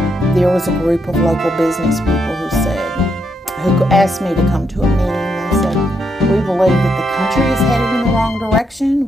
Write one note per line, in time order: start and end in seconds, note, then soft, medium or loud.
0.00 0.17 G1 medium
0.00 0.17 C4 medium
0.00 0.17 D4 medium
0.00 0.17 E4 medium
0.00 0.64 E4 medium
0.00 0.22 G4 soft
0.00 0.17 C5 medium
0.20 0.40 C2 medium
0.20 0.30 C3 medium
0.20 0.30 E3 medium
0.20 0.30 G3 medium
0.20 0.40 C4 medium
0.20 0.40 D4 medium
0.20 0.30 D4 medium
0.20 0.40 E4 medium
0.20 0.30 E4 medium
0.20 0.44 G4 soft
0.20 0.32 D5 medium
0.45 1.10 G4 medium
0.45 0.88 E5 medium
0.66 0.86 G1 medium
0.66 0.76 C3 medium
0.66 0.76 E3 medium
0.66 0.76 G3 medium
0.66 0.87 C4 medium
0.66 0.87 D4 medium
0.66 0.76 D4 medium
0.66 0.87 E4 medium
0.66 0.77 E4 medium
0.95 1.01 B1 soft
1.02 1.07 C2 soft
1.07 1.12 C#2 medium
1.13 1.33 D2 medium
1.13 1.23 D3 medium
1.13 1.33 A3 medium
1.13 1.23 A3 medium
1.13 1.33 D4 medium
1.13 1.23 D4 medium
1.13 1.33 F4 medium
1.13 1.23 F4 medium
1.13 2.03 F4 medium
1.13 1.37 A4 medium
1.13 1.25 D5 medium
1.38 2.26 A4 medium
1.38 1.85 E5 medium
1.83 2.02 A1 medium
1.83 1.92 D3 medium
1.83 2.02 A3 medium
1.83 1.92 A3 medium
1.83 2.02 D4 medium
1.83 1.92 D4 medium
1.83 2.02 F4 medium
1.83 1.92 F4 medium
1.83 1.94 F5 medium
2.06 2.25 D2 medium
2.06 2.15 D3 medium
2.06 2.25 A3 medium
2.06 2.15 A3 medium
2.06 2.25 D4 medium
2.06 2.15 D4 medium
2.06 2.25 F4 medium
2.06 2.16 F4 medium
2.06 2.95 D5 medium
2.06 2.72 G5 medium
2.51 2.72 A1 medium
2.51 2.61 D3 medium
2.51 2.72 A3 medium
2.51 2.61 A3 medium
2.51 2.72 D4 medium
2.51 2.61 D4 medium
2.51 2.72 F4 medium
2.51 2.62 F4 medium
2.76 3.44 C5 medium
2.76 3.19 F5 medium
2.98 3.18 F2 medium
2.98 3.07 F3 medium
2.98 3.07 G3 medium
2.98 3.18 G3 medium
2.98 3.18 C4 medium
2.98 3.07 C4 medium
2.98 3.18 F4 medium
2.98 3.08 F4 medium
3.23 3.33 D5 medium
3.45 4.56 F4 soft
3.45 4.56 G4 medium
3.45 4.56 C5 medium
3.67 3.87 C2 medium
3.67 3.76 F3 medium
3.67 3.87 G3 medium
3.67 3.77 G3 medium
3.67 3.87 C4 medium
3.67 3.77 C4 medium
3.67 3.87 F4 medium
3.67 3.77 F4 medium
3.90 4.09 F2 medium
3.90 3.99 F3 medium
3.90 4.10 G3 medium
3.90 3.99 G3 medium
3.90 4.10 C4 medium
3.90 3.99 C4 medium
3.90 4.10 F4 medium
3.90 4.00 F4 medium
4.36 4.55 C2 medium
4.36 4.45 F3 medium
4.36 4.56 G3 medium
4.36 4.45 G3 medium
4.36 4.56 C4 medium
4.36 4.46 C4 medium
4.36 4.56 F4 medium
4.36 4.46 F4 medium
4.65 4.70 E1 soft
4.71 4.75 F1 medium
4.76 4.81 F#1 medium
4.82 5.01 G1 medium
4.82 4.91 D3 medium
4.82 4.91 G3 medium
4.82 5.02 A#3 medium
4.82 4.91 A#3 medium
4.82 5.02 D4 medium
4.82 4.92 D4 medium
4.82 5.71 D4 medium
4.82 5.02 G4 medium
4.82 4.92 G4 medium
4.82 5.05 G4 medium
4.82 4.94 A#4 medium
5.07 5.94 G4 medium
5.07 5.54 C5 medium
5.51 5.71 D2 medium
5.51 5.60 D3 medium
5.51 5.60 G3 medium
5.51 5.71 A#3 medium
5.51 5.60 A#3 medium
5.51 5.71 D4 medium
5.51 5.60 D4 medium
5.51 5.71 G4 medium
5.51 5.61 G4 medium
5.51 5.74 D5 medium
5.73 5.94 G1 medium
5.73 5.83 D3 medium
5.73 5.83 G3 medium
5.73 5.94 A#3 medium
5.73 5.83 A#3 medium
5.73 5.94 D4 medium
5.73 5.83 D4 medium
5.73 5.97 D4 medium
5.73 5.94 G4 medium
5.73 5.84 G4 medium
5.73 5.86 A4 medium
5.99 6.63 D4 medium
5.99 6.63 G4 medium
5.99 6.41 A#4 medium
6.20 6.40 D2 medium
6.20 6.29 D3 medium
6.20 6.29 G3 medium
6.20 6.40 A#3 medium
6.20 6.30 A#3 medium
6.20 6.40 D4 medium
6.20 6.30 D4 medium
6.20 6.40 G4 medium
6.20 6.30 G4 medium
6.44 6.55 D5 medium
6.66 6.86 C2 medium
6.66 6.75 C3 medium
6.66 6.75 E3 medium
6.66 6.76 G3 medium
6.66 6.86 C4 medium
6.66 6.76 C4 medium
6.66 6.86 E4 medium
6.66 6.76 E4 medium
6.66 6.86 G4 medium
6.66 8.02 G4 medium
6.66 8.02 C5 medium
6.66 8.02 E5 loud
7.13 7.34 A5 medium
7.35 7.55 G1 medium
7.35 7.44 C3 medium
7.35 7.45 E3 medium
7.35 7.45 G3 medium
7.35 7.55 C4 medium
7.35 7.45 C4 medium
7.35 7.55 E4 medium
7.35 7.45 E4 medium
7.35 7.55 G4 medium
7.35 7.59 A#5 medium
7.58 7.78 C2 medium
7.58 7.68 C3 medium
7.58 7.68 E3 medium
7.58 7.68 G3 medium
7.58 7.78 C4 medium
7.58 7.68 C4 medium
7.58 7.78 E4 medium
7.58 7.68 E4 medium
7.58 7.78 G4 medium
7.58 8.04 C6 medium
8.05 8.25 G1 medium
8.05 8.14 C3 medium
8.05 8.14 E3 medium
8.05 8.14 G3 medium
8.05 8.24 C4 medium
8.05 8.15 C4 medium
8.05 8.25 E4 medium
8.05 8.15 E4 medium
8.05 8.25 G4 medium
8.05 8.48 C6 medium
8.51 8.58 F2 medium
8.51 8.58 C3 medium
8.51 8.58 F3 medium
8.51 8.58 G#3 medium
8.51 8.58 C4 medium
8.51 8.58 F4 medium
8.51 8.58 G#4 medium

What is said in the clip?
there was a group of local business people who said, who asked me to come to a meeting. They said, "We believe that the country is headed in the wrong direction.